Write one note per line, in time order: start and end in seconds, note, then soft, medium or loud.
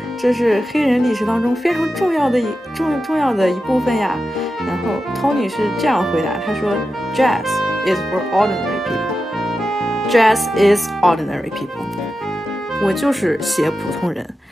0.00 0.14 C4 soft
0.00 0.14 D#4 soft
0.00 0.14 G#4 soft
0.00 0.70 A#4 medium
0.27 0.44 G1 medium
0.52 0.62 C4 medium
0.52 0.62 D#4 medium
0.52 0.62 G#4 medium
0.74 1.05 F1 medium
0.74 0.86 A4 medium
0.99 1.09 C4 soft
0.99 1.10 F4 soft
0.99 1.10 A4 soft
0.99 1.45 C5 medium
1.22 1.39 F2 medium
1.46 1.57 C4 soft
1.46 1.57 F4 medium
1.46 1.57 A4 medium
1.69 2.01 A#1 medium
1.69 1.93 D#5 loud
1.94 2.05 A#3 soft
1.94 2.05 D#4 soft
1.94 2.05 G4 medium
1.94 2.15 D#5 medium
2.17 2.34 A#1 medium
2.17 2.41 D5 medium
2.42 2.52 A#3 soft
2.42 2.53 D4 soft
2.42 2.53 F4 soft
2.42 2.66 C5 medium
2.65 2.97 D#2 medium
2.65 3.36 G4 medium
2.90 3.01 A#3 soft
2.90 3.01 D#4 soft
2.90 3.01 G4 soft
3.14 3.31 A#1 medium
3.40 3.50 A#3 medium
3.40 3.50 D#4 soft
3.40 3.60 D#4 medium
3.40 3.50 G4 medium
3.40 3.61 C5 soft
3.60 3.95 D#2 medium
3.60 4.53 D#4 medium
3.60 4.62 A#4 medium
3.86 3.97 A#3 soft
3.86 3.98 D#4 soft
3.86 3.98 G4 medium
4.11 4.28 D#2 medium
4.35 4.46 A#3 medium
4.35 4.46 D#4 medium
4.35 4.46 G4 medium
4.57 4.90 F2 medium
4.57 4.82 C4 medium
4.57 4.82 A4 medium
4.83 4.93 A3 soft
4.83 4.93 C4 medium
4.83 5.03 C4 medium
4.83 4.93 F4 medium
4.83 5.04 A4 medium
5.04 5.23 C2 loud
5.04 5.28 A3 medium
5.04 5.31 F4 medium
5.30 5.41 A3 medium
5.30 5.41 C4 medium
5.30 5.41 D#4 medium
5.30 5.41 F4 medium
5.30 5.40 C5 medium
5.52 5.85 A#1 medium
5.52 5.96 D4 medium
5.52 5.96 A#4 loud
5.77 5.87 A#3 medium
5.77 5.87 D4 soft
5.77 5.87 F4 soft
5.98 6.17 F2 medium
5.98 6.22 F4 loud
5.98 6.23 D5 medium
6.22 6.33 A#3 medium
6.22 6.33 D4 medium
6.22 6.34 F4 medium
6.22 6.45 F4 medium
6.22 6.47 D5 medium
6.46 6.64 D#2 medium
6.46 6.63 G4 medium
6.46 6.66 D#5 loud
6.64 6.71 F4 soft
6.64 6.72 D5 medium
6.71 6.81 A#3 medium
6.71 6.82 D#4 medium
6.71 6.81 G4 medium
6.71 6.83 C5 medium
6.75 6.94 D2 medium
6.93 7.19 C2 medium
6.93 7.41 D#4 medium
6.93 7.39 A#4 medium
7.20 7.42 A#1 medium
7.20 7.30 A#3 medium
7.20 7.30 D#4 soft
7.20 7.31 G4 medium
7.43 7.75 G#1 medium
7.43 7.88 D#4 medium
7.43 7.93 C5 loud
7.68 7.79 C4 soft
7.68 7.79 D#4 soft
7.68 7.79 G#4 soft
7.91 8.08 D#2 medium
7.91 8.15 G#4 medium
7.91 8.15 D#5 medium
8.16 8.26 C4 medium
8.16 8.26 D#4 medium
8.16 8.37 G4 medium
8.16 8.26 G#4 medium
8.16 8.40 D#5 medium
8.39 8.69 F1 medium
8.39 8.62 A4 medium
8.39 8.65 F5 loud
8.63 8.73 C4 medium
8.63 8.84 F4 medium
8.63 8.73 F4 soft
8.63 8.73 A4 soft
8.63 8.87 D5 loud
8.85 9.02 A1 loud
8.85 9.10 F4 medium
8.85 9.10 C5 loud
9.09 9.20 C4 medium
9.09 9.20 F4 medium
9.09 9.20 A4 medium
9.09 9.34 C5 medium
9.15 9.33 D#4 medium
9.32 9.63 A#1 loud
9.32 9.58 D#4 medium
9.32 9.56 A#4 medium
9.57 9.68 A#3 soft
9.57 9.68 D#4 soft
9.57 9.68 G4 medium
9.57 10.30 G#4 loud
9.64 10.27 C4 medium
9.80 9.97 A#1 loud
10.04 10.15 A#3 medium
10.04 10.15 D4 medium
10.04 10.15 F4 medium
10.28 10.45 D#2 medium
10.28 11.00 G4 medium
10.33 11.02 A#3 medium
10.53 10.74 F2 medium
10.53 10.64 A#3 soft
10.53 10.64 D#4 medium
10.53 10.64 G4 medium
10.76 11.00 D#2 medium
11.03 11.24 D2 medium
11.03 11.13 A#3 medium
11.03 11.13 D#4 medium
11.03 11.13 G4 medium
11.27 11.43 C#2 medium
11.51 11.61 G#3 medium
11.51 11.62 C#4 soft
11.51 11.62 F4 soft
11.51 11.58 C5 medium
11.68 11.74 C5 medium
11.74 12.05 A#1 medium
11.74 12.23 A#4 medium
11.98 12.08 G#3 medium
11.98 12.09 C#4 soft
11.98 12.08 F4 medium
12.21 12.37 G#1 medium
12.21 12.44 G#4 medium
12.46 12.56 G#3 soft
12.46 12.56 C4 soft
12.46 12.56 D#4 medium
12.46 12.68 G#4 medium
12.69 12.99 D#2 medium
12.69 12.92 C5 loud
12.92 13.02 G#3 medium
12.92 13.02 C4 medium
12.92 13.02 D#4 medium
12.92 13.14 D#5 medium
13.15 13.31 G#1 medium
13.40 13.50 G#3 soft
13.40 13.50 C#4 soft
13.40 13.50 F4 medium
13.40 13.63 C5 medium
13.62 13.93 G#1 medium
13.62 14.07 A#4 medium
13.87 13.97 G#3 medium
13.87 13.97 C#4 medium
13.87 13.97 F4 medium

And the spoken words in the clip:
这是黑人历史当中非常重要的一重重要的一部分呀。然后 Tony 是这样回答，他说：“Jazz。” is for ordinary people. Jazz is ordinary people. 我就是写普通人，